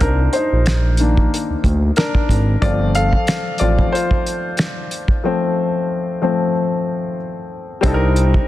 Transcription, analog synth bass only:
0.02 0.28 C2 medium
0.52 1.28 A#1 medium
1.50 1.56 D2 medium
1.64 1.91 D2 medium
2.30 2.57 G#1 medium
2.63 3.16 G1 loud
3.61 3.87 A1 medium
7.84 8.38 C2 loud

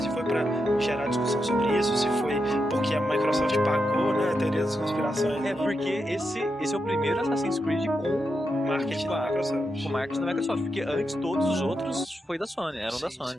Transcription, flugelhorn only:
0.00 0.67 E4 medium
0.66 1.05 G#4 medium
1.06 1.49 B4 medium
1.48 1.71 A#4 medium
1.69 2.22 G#4 medium
2.21 2.32 F#4 medium
2.30 2.73 G#4 medium
2.71 5.17 C5 loud
5.58 5.67 D#4 medium
5.80 6.02 C#4 medium
6.01 6.23 E4 medium
6.22 6.44 F#4 medium
6.42 6.62 G#4 medium
6.63 6.86 G#4 medium
6.84 7.03 A#4 medium
7.05 7.28 A#4 medium
7.26 7.45 G#4 medium
7.46 7.55 F#4 medium
7.66 7.84 E4 medium
7.87 7.95 D#4 medium
8.08 8.30 C#4 medium
8.29 8.51 D#4 medium
8.49 8.72 E4 medium
8.70 8.92 C#4 medium
8.90 9.71 D#4 medium
11.35 11.53 D#4 medium
11.56 11.74 C#4 medium
11.76 11.98 E4 medium
11.97 12.05 F#4 medium

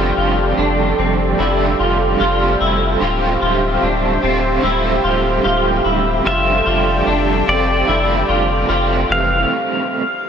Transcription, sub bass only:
0.00 0.12 F1 loud
0.17 0.53 F1 loud
0.58 0.93 F1 medium
0.98 1.34 F1 loud
1.39 1.75 F1 medium
1.79 2.15 F1 loud
2.20 2.56 F1 loud
2.60 2.96 F1 loud
3.01 3.37 D1 loud
3.41 3.77 D1 loud
3.82 4.18 D1 loud
4.23 4.59 D1 loud
4.63 4.99 D1 medium
5.04 5.39 D1 loud
5.45 5.80 D1 loud
5.85 6.20 D1 loud
6.25 6.61 F1 loud
6.66 7.02 F1 loud
7.07 7.42 F1 loud
7.48 7.83 F1 loud
7.88 8.24 F1 medium
8.29 8.64 F1 loud
8.69 9.04 F1 loud
9.09 9.45 F1 loud

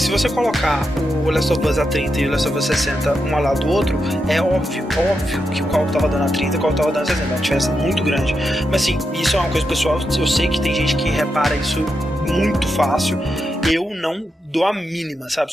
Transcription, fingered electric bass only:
0.15 0.23 G#1 medium
0.54 0.89 C#2 medium
0.97 1.30 C#2 medium
1.35 1.55 C#2 medium
1.63 1.98 C#2 medium
2.06 2.23 C#2 medium
2.33 2.41 G#1 medium
2.72 3.07 C#2 medium
3.15 3.48 C#2 medium
3.54 3.73 C#2 medium
3.81 4.16 F#2 loud
4.24 4.41 F#2 medium
4.51 4.59 C#2 loud
4.91 5.25 F#2 medium
5.33 5.66 F#2 medium
5.72 5.92 F#2 medium
6.00 6.34 F#2 medium
6.42 6.60 F#2 medium
6.70 6.78 C#2 medium
7.08 7.43 F#2 medium
7.51 7.84 C#2 medium
7.90 8.10 F#2 medium
8.18 8.52 C#2 loud
8.60 8.78 C#2 medium
8.88 8.96 G#1 medium
9.26 9.61 C#2 medium
9.69 10.02 C#2 medium
10.09 10.29 C#2 medium
10.36 10.71 C#2 loud
10.79 10.96 C#2 medium
11.06 11.14 G#1 medium
11.45 11.80 C#2 medium
11.88 12.21 C#2 medium
12.28 12.47 C#2 medium
12.54 12.89 F#2 loud
12.98 13.14 F#2 medium
13.25 13.33 C#2 medium
13.63 13.71 F#2 medium

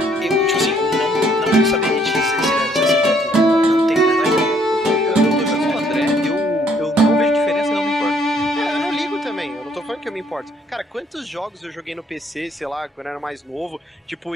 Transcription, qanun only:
0.00 0.28 D4 medium
0.00 1.01 E4 medium
0.00 0.37 F#4 loud
0.31 0.54 G4 medium
0.54 1.15 G4 medium
0.60 1.22 A4 medium
0.92 2.02 B4 loud
1.15 1.53 G4 medium
1.22 1.46 A4 medium
1.46 2.14 A4 medium
1.54 1.85 G4 loud
1.85 3.11 G4 medium
2.06 2.38 B4 medium
2.15 3.32 A4 medium
2.38 3.48 B4 medium
2.44 2.82 C#5 loud
2.76 2.89 D5 loud
2.82 3.74 E5 medium
2.89 3.11 D5 loud
3.05 4.07 C#5 medium
3.35 4.74 E4 loud
3.96 4.92 F#4 medium
4.26 4.37 A4 medium
4.31 5.41 B4 medium
4.38 5.55 A4 loud
4.86 6.11 G4 medium
5.17 5.23 D4 medium
5.24 5.31 D4 medium
5.31 5.38 D4 medium
5.39 5.46 D4 medium
5.46 5.54 D4 medium
5.54 5.62 D4 soft
5.63 5.69 D4 soft
5.70 5.79 D4 soft
5.79 5.83 D4 medium
5.83 5.93 D4 soft
5.93 6.01 D4 medium
6.02 6.08 D4 medium
6.08 6.16 D4 medium
6.17 6.23 D4 medium
6.24 6.98 D4 medium
6.99 10.46 D4 medium

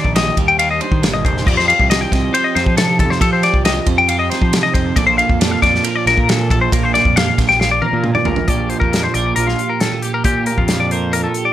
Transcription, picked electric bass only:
0.05 0.30 A#1 medium
0.38 0.79 D#2 loud
0.91 1.00 D#3 medium
1.03 1.22 G1 medium
1.25 1.44 F1 medium
1.47 1.72 F2 medium
1.80 2.05 C2 medium
2.12 2.29 C2 medium
2.56 2.64 F2 loud
2.67 3.01 F3 medium
2.99 3.16 F2 medium
3.21 3.46 F3 loud
3.54 3.79 C2 loud
3.87 4.29 F2 medium
4.42 4.59 F3 medium
4.74 4.91 F2 medium
4.96 5.22 A#1 medium
5.30 5.55 F2 medium
5.63 5.79 F2 medium
6.06 6.14 A#1 medium
6.18 6.52 A#2 medium
6.51 6.67 A#1 medium
6.73 6.98 A#1 medium
7.05 7.30 F2 loud
7.38 7.80 A#1 medium
7.93 8.10 A#2 medium
8.27 8.43 A#1 medium
8.48 8.73 A#1 medium
8.82 9.07 F2 medium
9.15 9.31 A#1 medium
9.37 9.54 A#1 medium
10.25 10.50 A#2 medium
10.58 11.26 F2 medium

